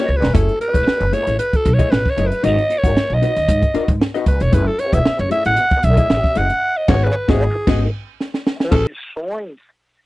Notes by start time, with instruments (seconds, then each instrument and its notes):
0.00 alto saxophone C#5
0.08 upright bass C#2
0.17 alto saxophone B4
0.21 upright bass E1, muted hollow-body jazz guitar stroke, snare
0.34 upright bass F#1, hollow-body jazz guitar A3 E4 G#4 C#5, alto saxophone A4, kick, closed hi-hat
0.49 closed hi-hat
0.60 alto saxophone B4, muted hollow-body jazz guitar stroke, closed hi-hat
0.74 upright bass E1, hollow-body jazz guitar A3 E4 G#4 C#5, kick, closed hi-hat
0.86 muted hollow-body jazz guitar stroke, muted upright bass stroke, snare
1.00 upright bass F#1, muted hollow-body jazz guitar stroke, closed hi-hat
1.12 hollow-body jazz guitar A3 E4 G#4 C#5, alto saxophone C#5, closed hi-hat
1.26 upright bass A1, hollow-body jazz guitar A3 E4 G#4 C#5, snare, closed hi-hat
1.39 alto saxophone B4, muted hollow-body jazz guitar stroke, closed hi-hat
1.53 alto saxophone A4, muted hollow-body jazz guitar stroke, muted upright bass stroke, kick, closed hi-hat
1.65 upright bass B1, kick, closed hi-hat
1.73 alto saxophone C#5
1.79 hollow-body jazz guitar A3 E4 G#4 D#5, kick, closed hi-hat
1.91 upright bass A1, alto saxophone B4, snare
2.06 kick, snare
2.10 alto saxophone C#5
2.17 upright bass F#1, hollow-body jazz guitar A3 E4 G#4 D#5, closed hi-hat
2.23 alto saxophone A#4 B4
2.31 muted hollow-body jazz guitar stroke, closed hi-hat
2.43 upright bass G#1, hollow-body jazz guitar D#4 F#4 B4 D#5, alto saxophone D#5, closed hi-hat
2.58 closed hi-hat
2.70 muted hollow-body jazz guitar stroke, closed hi-hat
2.78 alto saxophone C#5
2.84 upright bass G#1, hollow-body jazz guitar D#4 F#4 B4 F#5, kick, closed hi-hat
2.96 muted upright bass stroke, muted hollow-body jazz guitar stroke, snare
3.10 upright bass B1, alto saxophone D#5, muted hollow-body jazz guitar stroke
3.22 hollow-body jazz guitar D#4 F#4 B4 D#5, closed hi-hat
3.36 upright bass D#2, muted hollow-body jazz guitar stroke, snare, closed hi-hat
3.48 upright bass G#2, muted hollow-body jazz guitar stroke, kick, closed hi-hat
3.62 muted hollow-body jazz guitar stroke, kick, closed hi-hat
3.74 hollow-body jazz guitar D#4 F#4 B4 D#5, muted upright bass stroke, closed hi-hat
3.88 upright bass G#2, muted hollow-body jazz guitar stroke, kick, closed hi-hat
4.01 muted hollow-body jazz guitar stroke, snare
4.14 hollow-body jazz guitar D#4 F#4 B4 D#5, snare, closed hi-hat
4.26 upright bass C#2, alto saxophone B4, muted hollow-body jazz guitar stroke, kick, closed hi-hat
4.40 upright bass E1, alto saxophone C#5, muted hollow-body jazz guitar stroke, closed hi-hat
4.52 upright bass F#1, hollow-body jazz guitar A3 E4 G#4 C#5, alto saxophone B4, kick, closed hi-hat
4.67 alto saxophone A4
4.79 alto saxophone C#5, muted hollow-body jazz guitar stroke, closed hi-hat
4.92 upright bass E1, hollow-body jazz guitar A3 E4 G#4 C#5, alto saxophone E5, kick, closed hi-hat
5.05 snare
5.19 upright bass F#1, alto saxophone C#5, muted hollow-body jazz guitar stroke, closed hi-hat
5.31 hollow-body jazz guitar A3 E4 G#4 C#5, alto saxophone E5, closed hi-hat
5.44 upright bass A1, hollow-body jazz guitar A3 E4 G#4 C#5, alto saxophone F#5, snare, closed hi-hat
5.57 muted hollow-body jazz guitar stroke, closed hi-hat
5.71 muted hollow-body jazz guitar stroke, muted upright bass stroke, kick, closed hi-hat
5.83 upright bass B1, alto saxophone E5, kick, closed hi-hat
5.97 hollow-body jazz guitar A3 E4 G#4 D#5, kick, closed hi-hat
6.10 upright bass A1, snare
6.24 kick, snare
6.35 upright bass F#1, hollow-body jazz guitar A3 E4 G#4 D#5, alto saxophone F#5, closed hi-hat
6.50 muted hollow-body jazz guitar stroke, closed hi-hat
6.77 alto saxophone D#5
6.88 upright bass G#1, hollow-body jazz guitar B3 F#4 G#4 F#5, alto saxophone C#5, kick, snare, crash
7.03 alto saxophone B4
7.28 upright bass G#1, hollow-body jazz guitar B3 F#4 G#4 D#5, alto saxophone G#4, kick, snare
7.67 upright bass G#1, hollow-body jazz guitar B3 F#4 G#4 D#5, kick, snare, crash
8.20 snare
8.34 snare
8.47 snare
8.60 snare
8.71 upright bass A1, hollow-body jazz guitar C#4 G#4 B4 E5, alto saxophone A4, kick, crash